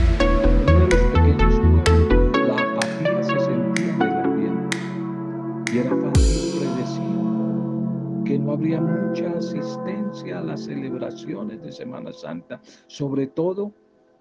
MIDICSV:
0, 0, Header, 1, 7, 480
1, 0, Start_track
1, 0, Key_signature, 3, "minor"
1, 0, Tempo, 476190
1, 438, Time_signature, 4, 2, 24, 8
1, 11829, End_track
2, 0, Start_track
2, 0, Title_t, "Synth pluck"
2, 0, Program_c, 0, 84
2, 0, Note_on_c, 0, 76, 98
2, 202, Note_on_c, 0, 73, 89
2, 215, Note_off_c, 0, 76, 0
2, 670, Note_off_c, 0, 73, 0
2, 682, Note_on_c, 0, 73, 90
2, 922, Note_on_c, 0, 71, 92
2, 927, Note_off_c, 0, 73, 0
2, 1161, Note_on_c, 0, 69, 83
2, 1167, Note_off_c, 0, 71, 0
2, 1383, Note_off_c, 0, 69, 0
2, 1402, Note_on_c, 0, 69, 92
2, 1847, Note_off_c, 0, 69, 0
2, 1880, Note_on_c, 0, 69, 92
2, 2122, Note_on_c, 0, 71, 84
2, 2127, Note_off_c, 0, 69, 0
2, 2360, Note_on_c, 0, 73, 105
2, 2367, Note_off_c, 0, 71, 0
2, 2582, Note_off_c, 0, 73, 0
2, 2598, Note_on_c, 0, 73, 98
2, 3076, Note_on_c, 0, 74, 95
2, 3093, Note_off_c, 0, 73, 0
2, 3301, Note_off_c, 0, 74, 0
2, 3317, Note_on_c, 0, 73, 98
2, 4040, Note_on_c, 0, 78, 98
2, 4059, Note_off_c, 0, 73, 0
2, 5679, Note_off_c, 0, 78, 0
2, 11829, End_track
3, 0, Start_track
3, 0, Title_t, "Synth pluck"
3, 0, Program_c, 1, 84
3, 198, Note_on_c, 1, 59, 74
3, 199, Note_on_c, 1, 62, 65
3, 201, Note_on_c, 1, 64, 68
3, 203, Note_on_c, 1, 71, 79
3, 318, Note_off_c, 1, 59, 0
3, 319, Note_off_c, 1, 62, 0
3, 319, Note_off_c, 1, 64, 0
3, 321, Note_off_c, 1, 71, 0
3, 438, Note_on_c, 1, 59, 79
3, 439, Note_on_c, 1, 62, 71
3, 442, Note_on_c, 1, 64, 70
3, 443, Note_on_c, 1, 71, 88
3, 917, Note_off_c, 1, 59, 0
3, 917, Note_off_c, 1, 62, 0
3, 919, Note_off_c, 1, 64, 0
3, 920, Note_off_c, 1, 71, 0
3, 2115, Note_on_c, 1, 59, 73
3, 2117, Note_on_c, 1, 62, 67
3, 2119, Note_on_c, 1, 64, 67
3, 2121, Note_on_c, 1, 66, 83
3, 2236, Note_off_c, 1, 59, 0
3, 2237, Note_off_c, 1, 62, 0
3, 2238, Note_off_c, 1, 64, 0
3, 2239, Note_off_c, 1, 66, 0
3, 2356, Note_on_c, 1, 61, 77
3, 2359, Note_on_c, 1, 64, 71
3, 2361, Note_on_c, 1, 66, 69
3, 2362, Note_on_c, 1, 69, 85
3, 2836, Note_off_c, 1, 61, 0
3, 2837, Note_off_c, 1, 64, 0
3, 2838, Note_off_c, 1, 66, 0
3, 2839, Note_off_c, 1, 69, 0
3, 4033, Note_on_c, 1, 61, 70
3, 4036, Note_on_c, 1, 64, 66
3, 4037, Note_on_c, 1, 66, 64
3, 4038, Note_on_c, 1, 69, 83
3, 4155, Note_off_c, 1, 61, 0
3, 4157, Note_off_c, 1, 64, 0
3, 4158, Note_off_c, 1, 66, 0
3, 4158, Note_off_c, 1, 69, 0
3, 4274, Note_on_c, 1, 61, 75
3, 4276, Note_on_c, 1, 64, 70
3, 4277, Note_on_c, 1, 66, 70
3, 4280, Note_on_c, 1, 69, 86
3, 4755, Note_off_c, 1, 61, 0
3, 4756, Note_off_c, 1, 64, 0
3, 4756, Note_off_c, 1, 66, 0
3, 4758, Note_off_c, 1, 69, 0
3, 5954, Note_on_c, 1, 61, 89
3, 5957, Note_on_c, 1, 64, 77
3, 5958, Note_on_c, 1, 66, 82
3, 5959, Note_on_c, 1, 71, 91
3, 6076, Note_off_c, 1, 61, 0
3, 6077, Note_off_c, 1, 64, 0
3, 6078, Note_off_c, 1, 66, 0
3, 6078, Note_off_c, 1, 71, 0
3, 6177, Note_on_c, 1, 61, 83
3, 6190, Note_on_c, 1, 64, 77
3, 6204, Note_on_c, 1, 66, 75
3, 6218, Note_on_c, 1, 69, 90
3, 10678, Note_off_c, 1, 61, 0
3, 10691, Note_off_c, 1, 64, 0
3, 10704, Note_off_c, 1, 66, 0
3, 10718, Note_off_c, 1, 69, 0
3, 11829, End_track
4, 0, Start_track
4, 0, Title_t, "Analog synth pad"
4, 0, Program_c, 2, 89
4, 0, Note_on_c, 2, 50, 75
4, 0, Note_on_c, 2, 57, 71
4, 0, Note_on_c, 2, 59, 68
4, 0, Note_on_c, 2, 64, 83
4, 419, Note_off_c, 2, 64, 0
4, 436, Note_on_c, 2, 66, 82
4, 2319, Note_off_c, 2, 50, 0
4, 2319, Note_off_c, 2, 59, 0
4, 2338, Note_off_c, 2, 66, 0
4, 2357, Note_on_c, 2, 49, 78
4, 2357, Note_on_c, 2, 54, 69
4, 2357, Note_on_c, 2, 64, 84
4, 6157, Note_off_c, 2, 57, 0
4, 6159, Note_off_c, 2, 49, 0
4, 6159, Note_off_c, 2, 64, 0
4, 6160, Note_off_c, 2, 54, 0
4, 6195, Note_on_c, 2, 49, 73
4, 6195, Note_on_c, 2, 54, 68
4, 6196, Note_on_c, 2, 57, 69
4, 6197, Note_on_c, 2, 64, 82
4, 10696, Note_off_c, 2, 49, 0
4, 10696, Note_off_c, 2, 54, 0
4, 10697, Note_off_c, 2, 57, 0
4, 10698, Note_off_c, 2, 64, 0
4, 11829, End_track
5, 0, Start_track
5, 0, Title_t, "Sub bass"
5, 0, Program_c, 3, 38
5, 0, Note_on_c, 3, 40, 96
5, 115, Note_off_c, 3, 40, 0
5, 200, Note_on_c, 3, 27, 84
5, 356, Note_off_c, 3, 27, 0
5, 440, Note_on_c, 3, 28, 105
5, 595, Note_off_c, 3, 28, 0
5, 680, Note_on_c, 3, 40, 101
5, 835, Note_off_c, 3, 40, 0
5, 920, Note_on_c, 3, 28, 97
5, 1075, Note_off_c, 3, 28, 0
5, 1160, Note_on_c, 3, 40, 101
5, 1316, Note_off_c, 3, 40, 0
5, 1401, Note_on_c, 3, 28, 102
5, 1556, Note_off_c, 3, 28, 0
5, 1640, Note_on_c, 3, 40, 106
5, 1796, Note_off_c, 3, 40, 0
5, 1880, Note_on_c, 3, 40, 91
5, 2035, Note_off_c, 3, 40, 0
5, 2120, Note_on_c, 3, 29, 85
5, 2275, Note_off_c, 3, 29, 0
5, 11829, End_track
6, 0, Start_track
6, 0, Title_t, "Downlifter"
6, 0, Program_c, 4, 103
6, 0, Note_on_c, 4, 60, 81
6, 2360, Note_off_c, 4, 60, 0
6, 11829, End_track
7, 0, Start_track
7, 0, Title_t, "Drums"
7, 919, Note_on_c, 9, 26, 116
7, 1020, Note_off_c, 9, 26, 0
7, 1875, Note_on_c, 9, 26, 110
7, 1976, Note_off_c, 9, 26, 0
7, 2839, Note_on_c, 9, 26, 105
7, 2940, Note_off_c, 9, 26, 0
7, 3795, Note_on_c, 9, 26, 113
7, 3896, Note_off_c, 9, 26, 0
7, 4758, Note_on_c, 9, 26, 109
7, 4859, Note_off_c, 9, 26, 0
7, 5716, Note_on_c, 9, 26, 108
7, 5816, Note_off_c, 9, 26, 0
7, 6198, Note_on_c, 9, 49, 79
7, 6199, Note_on_c, 9, 36, 92
7, 6299, Note_off_c, 9, 36, 0
7, 6299, Note_off_c, 9, 49, 0
7, 11829, End_track
0, 0, End_of_file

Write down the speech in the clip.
en uno de los pequeños pueblos, la apatía se sentía en el ambiente. Y era fácil predecir que no habría mucha asistencia a las celebraciones de Semana Santa, sobre todo